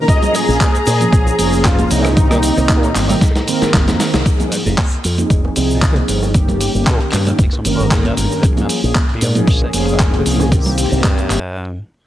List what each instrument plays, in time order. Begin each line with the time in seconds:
Already playing: string section A#5
0.08 analog polysynth F3 A#3 C#4 G#4, analog synth lead D#5, kick, closed hi-hat, cabasa, shaker
0.22 closed hi-hat, high conga, low conga, shaker
0.34 analog synth lead G#4, open hi-hat, cabasa, shaker
0.48 fingered electric bass A#1, analog polysynth F3 A#3 C#4 G#4, cabasa, shaker
0.60 kick, clap, closed hi-hat, high conga, cabasa, shaker
0.75 closed hi-hat, shaker
0.86 fingered electric bass A#2, analog synth lead G#4, open hi-hat, cabasa, shaker
0.99 analog polysynth F3 A#3 C#4 G#4, closed hi-hat, high conga, cabasa, shaker
1.12 fingered electric bass A#1, kick, closed hi-hat, cabasa, shaker
1.27 high bongo, shaker
1.38 fingered electric bass F1, analog polysynth F3 A#3 C#4 G#4, analog synth lead G#4, open hi-hat, high conga, cabasa, shaker
1.53 cabasa, shaker
1.65 analog synth lead F4, kick, cross-stick, clap, closed hi-hat, cabasa, shaker
1.79 closed hi-hat, high conga, shaker
1.91 fingered electric bass C2, analog synth lead D#4, open hi-hat, cabasa, shaker
2.05 cross-stick, high bongo, cabasa, shaker
2.16 analog polysynth D#3 A#3 C4 G4, kick, closed hi-hat, cabasa, shaker
2.31 cross-stick, closed hi-hat, high conga, low conga, shaker
2.43 open hi-hat, cabasa, shaker
2.56 fingered electric bass C2, analog polysynth D#3 A#3 C4 G4, high bongo, cabasa, shaker
2.69 kick, clap, closed hi-hat, high conga, cabasa, shaker
2.83 closed hi-hat, shaker
2.95 fingered electric bass G1, clap, open hi-hat, cabasa, shaker
3.09 analog polysynth D#3 A#3 C4 G4, open hi-hat, high conga, low conga, cabasa, shaker
3.21 kick, snare, closed hi-hat, cabasa, shaker
3.35 snare, closed hi-hat, high bongo, shaker
3.47 analog polysynth D#3 A#3 C4 A#4, open hi-hat, high conga, cabasa, shaker
3.61 muted fingered electric bass stroke, snare, closed hi-hat, cabasa, shaker
3.74 fingered electric bass G1, kick, snare, clap, closed hi-hat, cabasa, shaker
3.88 fingered electric bass F2, snare, closed hi-hat, high conga, shaker
4.00 snare, open hi-hat, cabasa, shaker
4.14 fingered electric bass C2, snare, closed hi-hat, cabasa, shaker
4.25 analog polysynth F3 C4 D#4 G#4, kick, closed hi-hat, cabasa, shaker
4.40 closed hi-hat, high conga, low conga, shaker
4.51 open hi-hat, cabasa, shaker
4.66 fingered electric bass F1, analog polysynth F3 C4 D#4 G#4, cabasa, shaker
4.78 kick, clap, closed hi-hat, high conga, cabasa, shaker
4.92 closed hi-hat
5.04 fingered electric bass F2, open hi-hat, cabasa, shaker
5.18 analog polysynth F3 C4 D#4 G#4, closed hi-hat, high conga, cabasa, shaker
5.30 fingered electric bass F1, kick, closed hi-hat, cabasa, shaker
5.45 high bongo
5.55 fingered electric bass C2, analog polysynth F3 C4 D#4 G#4, open hi-hat, high conga, cabasa, shaker
5.70 cabasa, shaker
5.82 kick, clap, closed hi-hat, cabasa, shaker
5.95 closed hi-hat, high conga
6.08 fingered electric bass G1, open hi-hat, cabasa, shaker
6.22 high bongo, cabasa, shaker
6.34 analog polysynth D#3 A#3 C#4 G4, kick, closed hi-hat, cabasa, shaker
6.48 closed hi-hat, high conga, low conga, shaker
6.61 open hi-hat, cabasa, shaker
6.74 fingered electric bass G1, analog polysynth D#3 A#3 C#4 G4, cabasa, shaker
6.87 kick, clap, closed hi-hat, high conga, cabasa, shaker
7.01 closed hi-hat
7.13 fingered electric bass G2, clap, open hi-hat, cabasa, shaker
7.26 analog polysynth D#3 A#3 C#4 G4, closed hi-hat, high conga, cabasa, shaker
7.39 fingered electric bass F1, kick, closed hi-hat, cabasa, shaker
7.53 high bongo
7.64 fingered electric bass G1, analog polysynth D#3 A#3 C#4 A#4, open hi-hat, high conga, cabasa, shaker
7.79 fingered electric bass G1, cabasa, shaker
7.91 kick, clap, closed hi-hat, shaker
8.05 closed hi-hat, high conga
8.17 fingered electric bass G1, open hi-hat, cabasa, shaker
8.32 cabasa, shaker
8.43 analog polysynth F3 A#3 C#4 G#4, kick, closed hi-hat, cabasa, shaker
8.57 closed hi-hat, high conga, low conga, shaker
8.69 open hi-hat, cabasa, shaker
8.83 fingered electric bass A#1, analog polysynth F3 A#3 C#4 G#4, cabasa, shaker
8.95 kick, clap, closed hi-hat, high conga, cabasa, shaker
9.09 closed hi-hat
9.21 fingered electric bass A#2, open hi-hat, cabasa, shaker
9.35 analog polysynth F3 A#3 C#4 G#4, closed hi-hat, high conga, cabasa, shaker
9.47 fingered electric bass A#1, kick, closed hi-hat, cabasa, shaker
9.62 high bongo
9.73 fingered electric bass F1, analog polysynth F3 A#3 C#4 G#4, open hi-hat, high conga, cabasa, shaker
9.88 cabasa, shaker
9.99 kick, clap, closed hi-hat, shaker
10.14 closed hi-hat, high conga
10.26 fingered electric bass C2, open hi-hat, cabasa, shaker
10.40 high bongo, cabasa, shaker
10.51 analog polysynth D#3 A#3 C4 G4, kick, closed hi-hat, cabasa, shaker
10.66 closed hi-hat, high conga, low conga, shaker
10.78 open hi-hat, cabasa, shaker
10.92 fingered electric bass C2, analog polysynth D#3 A#3 C4 G4, cabasa, shaker
11.04 kick, clap, closed hi-hat, high conga, cabasa, shaker
11.18 closed hi-hat, shaker
11.30 fingered electric bass G1, clap, open hi-hat, cabasa, shaker